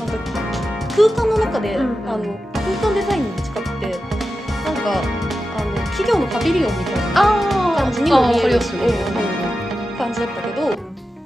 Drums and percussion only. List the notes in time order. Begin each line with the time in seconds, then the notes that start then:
0.08 kick, closed hi-hat
0.26 snare, closed hi-hat
0.35 closed hi-hat
0.54 snare, closed hi-hat
0.63 kick, closed hi-hat
0.81 closed hi-hat
0.90 snare, closed hi-hat
1.09 closed hi-hat
1.17 kick, closed hi-hat
1.36 kick, closed hi-hat
2.55 kick, closed hi-hat, crash
2.74 snare
2.83 kick, closed hi-hat
3.01 closed hi-hat
3.11 snare, closed hi-hat
3.38 kick, closed hi-hat
3.57 closed hi-hat
3.66 closed hi-hat
3.93 closed hi-hat
4.11 kick, closed hi-hat
4.21 snare, closed hi-hat
4.48 kick, open hi-hat
4.67 snare, closed hi-hat
4.76 closed hi-hat
4.94 snare
5.03 kick, closed hi-hat
5.22 closed hi-hat
5.31 snare, closed hi-hat
5.58 kick, closed hi-hat
5.77 kick, closed hi-hat
5.86 kick, closed hi-hat
6.13 closed hi-hat
6.32 closed hi-hat
6.41 snare, closed hi-hat
6.68 open hi-hat
6.87 snare, closed hi-hat
6.96 kick, closed hi-hat
7.14 snare
7.23 kick, closed hi-hat
7.42 closed hi-hat
7.51 snare, closed hi-hat
7.78 kick, closed hi-hat
7.97 closed hi-hat
8.06 closed hi-hat
8.34 closed hi-hat
8.52 kick, closed hi-hat
8.61 snare, closed hi-hat
8.88 kick, open hi-hat
9.07 snare, closed hi-hat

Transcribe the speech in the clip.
なんかき空間の中で、うんうんあの空間デザインにも近くてなんかあの企業のパビリオンみたいな感じにも見えるっていううんうん感じだったけど